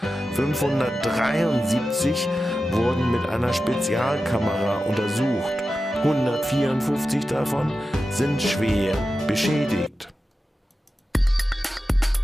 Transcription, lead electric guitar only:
0.03 0.49 B4 medium
0.53 1.01 D5 medium
1.01 1.25 E5 medium
1.26 1.77 D5 medium
1.77 2.70 C5 medium
2.70 3.21 B4 medium
3.48 3.74 D5 medium
3.72 3.95 C5 medium
3.96 4.17 D5 medium
4.18 4.42 D5 medium
4.43 4.66 E5 medium
4.66 4.95 D5 medium
4.93 5.20 B4 medium
5.17 5.67 D5 medium
5.68 5.92 E5 medium
5.92 6.64 D5 medium
7.94 8.45 B4 medium
8.45 8.91 D5 medium
8.95 9.19 E5 medium
9.20 9.65 D5 medium
9.69 9.87 C5 medium

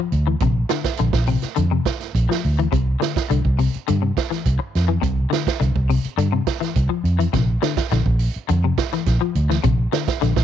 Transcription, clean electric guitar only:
0.00 0.16 F3 medium
0.27 0.35 E3 medium
0.42 0.59 C3 medium
0.70 0.87 D3 medium
0.99 1.16 D3 medium
1.28 1.45 C3 medium
1.56 1.65 D3 medium
1.71 1.88 C3 medium
2.29 2.46 F3 medium
2.59 2.67 E3 medium
2.72 2.89 C3 medium
3.00 3.17 D3 medium
3.30 3.47 D3 medium
3.59 3.76 C3 medium
3.88 3.96 D3 medium
4.02 4.19 C3 medium
4.30 4.48 E3 medium
4.59 muted clean electric guitar stroke medium
4.88 4.97 E3 medium
5.01 5.19 C3 medium
5.30 5.48 D3 medium
5.60 5.77 D3 medium
5.89 6.06 C3 medium
6.18 6.26 D3 medium
6.32 6.49 C3 medium
6.60 6.78 E3 medium
6.89 7.07 F3 medium
7.19 7.27 E3 medium
7.33 7.50 C3 medium
7.62 7.79 D3 medium
7.92 8.08 D3 medium
8.49 8.57 D3 medium
8.64 8.81 C3 medium
8.93 9.10 E3 medium
9.21 9.38 F3 medium
9.50 9.58 E3 medium
9.64 9.81 C3 loud
9.92 10.09 D3 medium
10.21 10.38 D3 medium

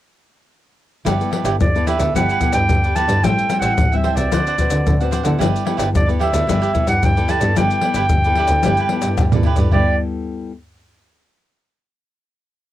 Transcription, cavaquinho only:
1.05 1.29 E4 medium
1.05 1.31 G4 medium
1.05 1.31 B4 medium
1.05 1.32 D5 medium
1.31 1.43 E4 soft
1.31 1.44 G4 soft
1.31 1.44 B4 medium
1.31 1.45 D5 medium
1.45 1.55 E4 medium
1.45 1.55 G4 medium
1.45 1.55 B4 medium
1.45 1.56 D5 medium
1.75 1.86 G4 soft
1.75 1.87 B4 soft
1.75 1.87 D5 soft
1.87 2.00 E4 medium
1.87 2.00 G4 medium
1.87 2.00 B4 medium
1.87 1.98 D5 medium
2.01 2.14 G4 soft
2.01 2.14 B4 soft
2.15 2.27 E4 medium
2.15 2.28 G4 medium
2.15 2.28 B4 medium
2.15 2.29 D5 medium
2.30 2.38 E4 medium
2.30 2.39 G4 medium
2.30 2.39 B4 medium
2.30 2.39 D5 medium
2.41 2.81 E4 soft
2.41 2.82 G4 soft
2.41 2.82 B4 soft
2.41 2.82 D5 soft
2.84 2.95 G4 soft
2.84 2.96 B4 soft
2.84 2.96 D5 soft
2.95 3.08 E4 medium
2.95 3.08 G4 medium
2.95 3.07 B4 medium
2.95 3.06 D5 medium
3.07 3.22 G4 soft
3.07 3.22 B4 soft
3.07 3.21 D5 medium
3.24 3.48 A4 medium
3.24 3.49 C5 medium
3.24 3.50 E5 medium
3.24 3.51 G5 medium
3.50 3.61 A4 soft
3.50 3.61 C5 soft
3.50 3.62 E5 soft
3.50 3.62 G5 medium
3.62 3.72 A4 medium
3.62 3.72 C5 medium
3.62 3.73 E5 medium
3.62 3.73 G5 medium
3.92 4.03 C5 soft
3.92 4.03 E5 soft
3.92 4.04 G5 soft
4.04 4.17 A4 medium
4.04 4.17 C5 medium
4.04 4.17 E5 medium
4.04 4.16 G5 medium
4.17 4.31 C5 soft
4.17 4.31 E5 soft
4.17 4.30 G5 soft
4.32 4.44 D4 medium
4.32 4.45 C5 medium
4.32 4.45 D5 medium
4.32 4.45 F#5 medium
4.47 4.55 D4 medium
4.47 4.55 C5 medium
4.47 4.55 D5 medium
4.47 4.56 F#5 medium
4.59 4.99 C5 soft
4.59 4.99 D5 soft
4.59 4.99 F#5 medium
5.01 5.11 C5 soft
5.01 5.12 D5 soft
5.01 5.12 F#5 soft
5.11 5.25 D4 medium
5.11 5.24 C5 medium
5.11 5.23 D5 medium
5.11 5.22 F#5 medium
5.23 5.38 C5 soft
5.23 5.38 D5 soft
5.23 5.37 F#5 medium
5.38 5.64 E4 medium
5.38 5.64 G4 medium
5.38 5.65 B4 medium
5.38 5.66 D5 medium
5.65 5.76 E4 soft
5.65 5.76 G4 medium
5.65 5.77 B4 medium
5.65 5.77 D5 soft
5.77 5.88 E4 medium
5.77 5.88 G4 medium
5.77 5.88 B4 medium
5.77 5.88 D5 medium
6.06 6.19 G4 soft
6.06 6.19 B4 soft
6.06 6.19 D5 soft
6.19 6.33 E4 medium
6.19 6.32 G4 medium
6.19 6.32 B4 medium
6.19 6.30 D5 medium
6.32 6.47 G4 soft
6.32 6.46 B4 soft
6.32 6.46 D5 medium
6.47 6.60 E4 medium
6.47 6.60 G4 medium
6.47 6.60 B4 medium
6.47 6.61 D5 medium
6.61 6.70 E4 medium
6.61 6.71 G4 medium
6.61 6.71 B4 medium
6.61 6.71 D5 medium
6.73 7.14 E4 soft
6.73 7.14 G4 soft
6.73 7.14 B4 medium
6.73 7.15 D5 medium
7.16 7.28 G4 soft
7.16 7.29 B4 soft
7.16 7.29 D5 soft
7.28 7.41 E4 medium
7.28 7.41 G4 medium
7.28 7.39 B4 medium
7.28 7.38 D5 medium
7.39 7.55 G4 soft
7.39 7.54 B4 soft
7.39 7.54 D5 soft
7.55 7.80 E4 medium
7.55 7.81 G4 medium
7.55 7.82 B4 medium
7.55 7.83 D5 medium
7.82 7.94 E4 soft
7.82 7.94 G4 medium
7.82 7.95 B4 medium
7.82 7.95 D5 medium
7.95 8.05 E4 medium
7.95 8.05 G4 medium
7.95 8.06 B4 medium
7.95 8.06 D5 medium
8.24 8.36 G4 soft
8.24 8.37 B4 soft
8.24 8.37 D5 soft
8.37 8.50 E4 medium
8.37 8.50 G4 medium
8.37 8.49 B4 medium
8.37 8.48 D5 medium
8.49 8.64 G4 soft
8.49 8.63 B4 soft
8.49 8.63 D5 medium
8.64 8.77 E4 medium
8.64 8.77 G4 medium
8.64 8.78 B4 medium
8.64 8.78 D5 medium
8.79 8.88 E4 medium
8.79 8.88 G4 medium
8.79 8.88 B4 medium
8.79 8.88 D5 medium
8.90 9.31 E4 soft
8.90 9.31 G4 soft
8.90 9.32 B4 soft
8.90 9.31 D5 medium
9.33 9.45 G4 soft
9.33 9.46 B4 soft
9.33 9.45 D5 soft
9.45 9.58 E4 medium
9.45 9.58 G4 medium
9.45 9.56 B4 medium
9.45 9.55 D5 medium
9.57 9.71 G4 soft
9.57 9.71 B4 soft
9.57 9.71 D5 soft
9.72 9.94 E4 medium
9.72 9.94 G4 medium
9.72 9.95 B4 medium
9.72 9.95 D5 medium

